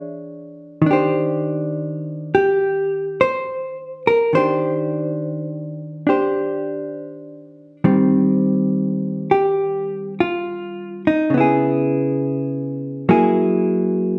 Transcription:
0.00 0.81 E3 soft
0.00 0.84 D4 soft
0.00 0.84 G#4 soft
0.00 0.85 C#5 soft
0.82 4.31 D#3 soft
0.86 4.34 D4 soft
0.91 2.33 G4 soft
0.91 3.20 C5 soft
2.35 3.22 G4 medium
3.21 4.02 C5 medium
4.07 4.34 A#4 medium
4.33 7.83 D#3 soft
4.33 6.06 D4 soft
4.33 6.08 G4 soft
4.33 6.09 C5 medium
6.07 7.82 D4 soft
6.07 7.83 G4 soft
6.07 7.84 C5 soft
7.84 11.30 D#3 soft
7.84 11.33 G3 soft
7.84 11.33 C4 soft
9.31 10.13 G4 soft
10.20 11.02 F4 soft
11.07 11.33 D#4 medium
11.30 13.05 C#3 soft
11.30 13.07 B3 soft
11.38 13.09 E4 soft
11.38 13.10 G#4 soft
13.09 14.18 F#3 soft
13.09 14.18 A#3 soft
13.09 14.18 E4 soft
13.09 14.18 G#4 soft

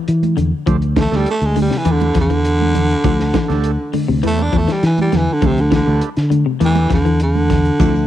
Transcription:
0.00 0.18 E3 medium
0.08 0.34 E3 medium
0.08 closed hi-hat medium
0.23 closed hi-hat soft
0.23 high conga medium
0.37 0.51 E2 medium
0.37 0.62 D3 medium
0.37 closed hi-hat soft
0.37 low conga medium
0.66 1.07 D2 medium
0.66 0.92 F3 medium
0.66 0.77 A3 loud
0.66 0.77 D4 medium
0.66 0.77 G4 medium
0.66 0.77 C5 loud
0.66 kick medium
0.66 closed hi-hat medium
0.66 low conga medium
0.82 closed hi-hat soft
0.96 1.22 E3 medium
0.96 1.02 G4 medium
0.96 1.02 C5 medium
0.96 kick medium
0.96 snare medium
0.96 closed hi-hat soft
0.96 high conga medium
1.00 1.17 A3 medium
1.11 1.25 D2 medium
1.11 1.35 A3 medium
1.11 1.35 D4 medium
1.11 1.35 G4 medium
1.11 1.35 A4 medium
1.11 snare soft
1.11 high conga medium
1.16 1.28 G3 medium
1.26 closed hi-hat medium
1.30 1.46 A3 medium
1.41 1.68 D2 medium
1.41 1.57 G#3 medium
1.41 closed hi-hat soft
1.56 1.69 D3 medium
1.56 open hi-hat medium
1.56 high conga medium
1.62 1.79 G3 medium
1.71 1.83 C3 medium
1.71 snare soft
1.78 1.93 E3 medium
1.85 2.12 E2 loud
1.85 2.11 E3 medium
1.85 2.22 A3 medium
1.85 2.22 D4 medium
1.85 2.22 G4 medium
1.85 2.22 B4 medium
1.85 closed hi-hat medium
1.91 2.18 D3 medium
2.00 closed hi-hat soft
2.00 high conga medium
2.15 2.94 E2 medium
2.15 2.28 F3 medium
2.15 kick medium
2.15 snare soft
2.15 closed hi-hat soft
2.21 3.92 D3 loud
2.30 2.55 E3 medium
2.30 closed hi-hat soft
2.45 closed hi-hat medium
2.61 high conga medium
2.75 3.00 D3 medium
2.75 closed hi-hat medium
2.75 low conga medium
2.90 closed hi-hat soft
3.04 3.31 D2 loud
3.04 3.29 F3 medium
3.04 3.14 A3 loud
3.04 3.14 D4 medium
3.04 3.14 G4 medium
3.04 3.14 C5 loud
3.04 kick medium
3.04 closed hi-hat medium
3.04 low conga medium
3.20 snare soft
3.33 3.59 E3 medium
3.33 3.39 G4 medium
3.33 3.38 C5 medium
3.33 kick medium
3.33 snare medium
3.33 closed hi-hat medium
3.33 high conga medium
3.48 3.76 D2 medium
3.48 3.72 A3 medium
3.48 3.72 D4 medium
3.48 3.72 G4 medium
3.48 3.72 A4 loud
3.48 snare soft
3.48 closed hi-hat soft
3.48 high conga medium
3.64 closed hi-hat medium
3.93 4.06 D3 medium
3.93 open hi-hat medium
3.93 high conga medium
4.08 4.22 D2 medium
4.08 4.21 C3 medium
4.23 4.50 E2 medium
4.23 4.48 E3 medium
4.23 4.60 A3 medium
4.23 4.44 A3 loud
4.23 4.60 D4 medium
4.23 4.60 G4 medium
4.23 4.60 B4 medium
4.23 closed hi-hat medium
4.23 high conga medium
4.39 4.59 D4 medium
4.39 high conga medium
4.53 4.67 E2 medium
4.53 4.66 F3 medium
4.53 kick medium
4.53 closed hi-hat soft
4.57 4.74 A3 medium
4.68 4.93 E3 medium
4.68 snare soft
4.68 closed hi-hat soft
4.72 4.84 G3 medium
4.83 5.09 E3 medium
4.83 4.99 E3 medium
4.83 snare soft
4.83 closed hi-hat medium
4.98 5.18 G3 medium
4.98 closed hi-hat soft
4.98 high conga medium
5.12 5.26 E2 medium
5.12 5.37 D3 medium
5.12 snare soft
5.12 closed hi-hat soft
5.12 low conga medium
5.17 5.34 E3 medium
5.33 5.48 D3 medium
5.42 5.82 D2 medium
5.42 5.67 F3 medium
5.42 5.52 A3 medium
5.42 5.52 D4 medium
5.42 5.52 G4 medium
5.42 5.51 C5 medium
5.42 kick medium
5.42 closed hi-hat medium
5.42 low conga medium
5.46 5.62 C3 medium
5.58 5.73 D3 medium
5.58 closed hi-hat soft
5.71 6.02 D3 medium
5.71 5.97 E3 medium
5.71 5.77 G4 medium
5.71 5.77 B4 medium
5.71 kick medium
5.71 snare medium
5.71 closed hi-hat soft
5.71 high conga medium
5.86 6.00 D2 medium
5.86 6.10 A3 medium
5.86 6.10 D4 medium
5.86 6.10 G4 medium
5.86 6.09 B4 medium
6.01 closed hi-hat medium
6.17 6.43 D3 medium
6.17 snare soft
6.17 closed hi-hat soft
6.30 6.44 D3 medium
6.30 closed hi-hat medium
6.30 high conga medium
6.46 6.59 C3 medium
6.60 6.87 E2 medium
6.60 6.86 E3 medium
6.60 6.98 A3 medium
6.60 6.98 D4 medium
6.60 6.98 G4 medium
6.60 6.98 B4 medium
6.60 closed hi-hat medium
6.60 high conga medium
6.65 6.92 E3 medium
6.76 closed hi-hat soft
6.76 high conga medium
6.90 7.69 E2 medium
6.90 7.21 D3 medium
6.90 7.03 F3 medium
6.90 kick medium
6.90 snare soft
6.90 closed hi-hat soft
7.05 7.31 E3 medium
7.05 closed hi-hat soft
7.20 8.07 D3 medium
7.20 closed hi-hat medium
7.35 high conga medium
7.50 7.75 D3 medium
7.50 kick medium
7.50 snare soft
7.50 closed hi-hat medium
7.50 low conga medium
7.65 closed hi-hat soft
7.79 8.06 D2 loud
7.79 7.95 F3 medium
7.79 8.05 F3 medium
7.79 7.89 A3 medium
7.79 7.95 C4 medium
7.79 7.89 D4 medium
7.79 7.95 E4 medium
7.79 7.89 G4 medium
7.79 7.94 A4 medium
7.79 7.89 C5 medium
7.79 kick medium
7.79 closed hi-hat medium
7.79 low conga medium
7.79 shekere medium
7.95 muted clean electric guitar stroke soft
7.95 shekere soft

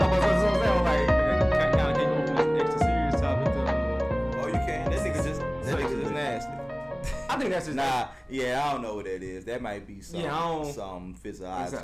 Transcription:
0.00 0.63 A#1 loud
0.00 0.21 A#2 medium
0.00 0.65 C#3 medium
0.00 1.07 C#3 medium
0.00 1.08 F3 medium
0.00 1.04 C4 medium
0.00 1.07 A#4 medium
0.00 0.20 C#5 medium
0.00 0.40 A#5 loud
0.00 kick loud
0.00 closed hi-hat medium
0.22 0.64 A#2 medium
0.22 0.53 D#5 loud
0.22 clap loud
0.22 closed hi-hat medium
0.44 1.08 A#3 medium
0.44 0.84 C6 medium
0.54 0.64 C#5 medium
0.54 closed hi-hat medium
0.65 1.07 A#1 loud
0.65 1.08 A#2 loud
0.65 0.85 C5 medium
0.87 1.08 C4 medium
0.87 1.07 C5 medium
0.87 1.07 A#5 medium
0.87 cross-stick loud
0.87 closed hi-hat medium
0.98 closed hi-hat medium
1.08 1.32 D#1 loud
1.08 1.93 D#3 medium
1.08 2.79 D#3 medium
1.08 2.79 C#4 medium
1.08 2.79 F#4 medium
1.08 1.39 D#5 loud
1.08 kick loud
1.08 closed hi-hat medium
1.19 cross-stick medium
1.30 1.40 D#2 loud
1.30 2.38 F#3 medium
1.30 1.51 F#5 medium
1.41 1.72 D#1 loud
1.41 1.51 C#5 medium
1.41 kick loud
1.41 closed hi-hat medium
1.52 1.72 D#5 loud
1.73 1.94 C#1 loud
1.73 2.81 A#3 loud
1.73 1.93 C#5 medium
1.73 kick loud
1.73 closed hi-hat medium
1.95 2.36 D#3 medium
1.95 2.35 C5 medium
1.95 closed hi-hat medium
2.16 2.81 C#4 medium
2.27 closed hi-hat medium
2.38 2.81 D#3 medium
2.38 2.58 A#4 medium
2.38 clap loud
2.60 2.81 D#4 medium
2.60 2.79 A4 medium
2.60 cross-stick medium
2.60 closed hi-hat medium
2.81 3.12 A#1 loud
2.81 3.66 A#2 medium
2.81 4.52 C#3 medium
2.81 7.95 C4 medium
2.81 4.52 A#4 medium
2.81 3.11 F5 loud
2.81 kick loud
2.81 closed hi-hat medium
3.03 4.11 C#3 medium
3.13 3.37 F2 loud
3.13 3.23 C#5 medium
3.13 kick medium
3.13 closed hi-hat medium
3.24 3.44 D#5 medium
3.35 3.45 C#3 loud
3.46 4.08 C#2 loud
3.46 4.54 F3 medium
3.46 3.66 C#5 medium
3.46 kick loud
3.46 closed hi-hat medium
3.67 4.09 A#2 medium
3.67 3.98 D#5 medium
3.67 clap loud
3.67 closed hi-hat medium
3.89 4.54 A#3 medium
4.00 4.10 C#5 medium
4.00 closed hi-hat medium
4.11 4.31 A#1 loud
4.11 4.54 A#2 loud
4.11 4.30 C5 medium
4.32 4.54 C4 medium
4.32 4.52 C5 medium
4.32 closed hi-hat medium
4.43 closed hi-hat medium
4.54 4.85 F1 loud
4.54 5.39 F2 medium
4.54 6.25 F3 medium
4.54 6.25 A4 medium
4.54 4.84 F5 medium
4.54 kick loud
4.54 closed hi-hat medium
4.75 5.83 C3 medium
4.86 5.09 C2 loud
4.86 4.96 C#5 medium
4.86 kick medium
4.86 closed hi-hat medium
4.97 5.17 D#5 medium
5.08 5.18 F2 loud
5.18 5.63 F1 loud
5.18 6.26 F3 medium
5.18 5.38 C#5 medium
5.18 kick medium
5.18 closed hi-hat medium
5.40 5.82 F2 medium
5.40 5.81 C5 medium
5.40 closed hi-hat medium
5.62 5.72 C3 loud
5.62 6.26 A3 medium
5.72 6.04 F1 loud
5.72 kick medium
5.72 clap medium
5.72 closed hi-hat medium
5.83 6.26 F2 medium
5.83 6.03 A#4 medium
5.83 clap loud
6.05 6.26 C4 medium
6.05 6.25 A4 medium
6.05 closed hi-hat medium
6.26 7.11 A#2 medium
6.26 7.97 C#3 medium
6.26 7.97 A#4 medium
6.26 6.57 F5 loud
6.48 7.56 C#3 medium
6.59 6.69 C#5 medium
6.70 6.89 D#5 medium
6.91 7.99 F3 medium
6.91 7.11 C#5 medium
7.13 7.54 A#2 medium
7.13 7.43 D#5 medium
7.34 7.99 A#3 medium
7.45 7.55 C#5 medium
7.56 7.99 A#2 medium
7.56 7.76 C5 medium
7.78 7.99 C4 medium
7.78 7.97 C5 medium
7.99 8.84 D#3 medium
7.99 9.70 D#3 medium
7.99 9.70 C#4 medium
7.99 9.70 F#4 medium
7.99 8.30 D#5 loud
8.21 9.29 F#3 medium
8.31 8.41 C#5 medium
8.42 8.62 D#5 medium
8.64 9.72 A#3 loud
8.64 8.84 C#5 medium
8.85 9.27 D#3 medium
8.85 9.26 C5 medium
9.07 9.72 C#4 medium
9.29 9.72 D#3 medium
9.29 9.49 A#4 medium
9.50 9.72 D#4 medium
9.50 9.70 A4 medium

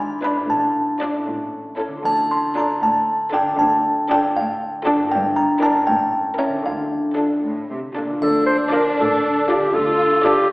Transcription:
0.00 0.20 G#1 medium
0.00 0.34 G#2 medium
0.00 0.43 G#2 soft
0.00 0.35 D4 soft
0.00 0.47 E4 soft
0.00 0.22 G#5 medium
0.23 0.43 D4 soft
0.23 0.43 E4 soft
0.23 0.43 B4 soft
0.23 0.48 B5 medium
0.32 1.08 A2 soft
0.36 1.23 D4 soft
0.40 1.25 F4 soft
0.45 1.22 A4 soft
0.50 0.98 A1 soft
0.50 1.12 A2 soft
0.50 1.75 A5 soft
1.01 1.21 D4 soft
1.01 1.20 F4 soft
1.01 1.20 D5 soft
1.10 1.98 A2 soft
1.14 2.01 C#4 soft
1.19 2.03 E4 soft
1.23 2.00 A4 soft
1.28 1.76 A1 soft
1.28 1.90 A2 soft
1.78 1.98 C#4 soft
1.78 1.98 E4 soft
1.78 1.99 A4 soft
1.88 3.41 D3 soft
1.92 3.45 D4 soft
1.97 3.50 F4 soft
2.01 2.53 D2 soft
2.01 3.54 A4 soft
2.05 2.67 D3 soft
2.05 2.29 A5 medium
2.05 triangle soft
2.31 2.55 C6 medium
2.56 2.76 D4 soft
2.56 2.76 F4 soft
2.56 2.76 A4 soft
2.56 2.81 A#5 soft
2.83 3.44 A2 soft
2.83 3.30 A5 medium
3.33 3.53 D4 soft
3.33 3.52 F4 soft
3.33 3.52 A4 soft
3.33 3.58 G5 medium
3.42 5.05 D3 soft
3.47 4.98 D4 soft
3.51 5.10 F4 soft
3.55 5.12 A4 soft
3.55 4.07 A5 medium
3.60 4.07 D2 medium
3.60 4.21 D3 medium
4.10 4.30 D4 soft
4.10 4.30 F4 medium
4.10 4.29 A4 soft
4.10 4.34 G5 medium
4.36 4.97 A2 medium
4.36 5.08 F5 medium
4.86 5.05 D4 medium
4.86 5.05 F4 medium
4.86 5.05 A4 medium
4.95 5.82 G2 medium
4.99 5.84 D4 soft
5.03 5.78 E4 soft
5.08 5.82 A#4 soft
5.08 5.35 G5 medium
5.12 5.59 G1 medium
5.12 5.73 G2 medium
5.36 5.60 A#5 medium
5.62 5.81 D4 medium
5.62 5.81 E4 medium
5.62 5.82 A#4 soft
5.62 5.86 A5 medium
5.70 6.59 A2 soft
5.75 6.61 C#4 soft
5.79 6.63 E4 soft
5.84 6.65 A#4 soft
5.84 6.35 G5 medium
5.88 6.36 A1 medium
5.88 6.50 A2 medium
6.39 6.58 C#4 soft
6.39 6.58 E4 soft
6.39 6.58 A#4 soft
6.39 6.63 E5 soft
6.48 8.02 D3 soft
6.52 8.07 D4 soft
6.57 8.11 F4 soft
6.61 8.16 A4 soft
6.65 7.14 D2 soft
6.65 7.28 D3 soft
6.65 7.92 F5 soft
7.17 7.37 D4 soft
7.17 7.37 F4 soft
7.17 7.36 A4 soft
7.44 7.68 A2 soft
7.69 7.77 C3 soft
7.95 8.21 A#2 soft
7.95 8.15 D4 soft
7.95 8.15 F4 soft
7.95 8.15 A4 soft
8.04 9.56 D3 soft
8.08 9.60 D4 soft
8.13 9.65 F4 soft
8.17 9.69 A4 soft
8.21 8.83 D2 medium
8.21 8.83 D3 medium
8.21 9.71 D4 medium
8.21 8.45 A4 medium
8.21 triangle soft
8.46 8.58 C5 medium
8.72 8.92 D4 soft
8.72 8.92 F4 soft
8.72 8.84 A#4 soft
8.72 8.91 D5 soft
8.98 9.59 A1 medium
8.98 9.59 A2 soft
8.98 9.48 A4 medium
9.49 9.68 D4 soft
9.49 9.68 F4 soft
9.49 9.76 G4 medium
9.49 9.68 D5 soft
9.57 10.52 D3 soft
9.61 10.52 D4 soft
9.66 10.52 F4 soft
9.70 10.49 F4 medium
9.70 10.52 A4 soft
9.75 10.35 D2 medium
9.75 10.36 D3 medium
9.75 10.26 A4 medium
10.24 10.44 D4 soft
10.24 10.52 G4 medium
10.24 10.44 A4 soft
10.24 10.44 D5 medium

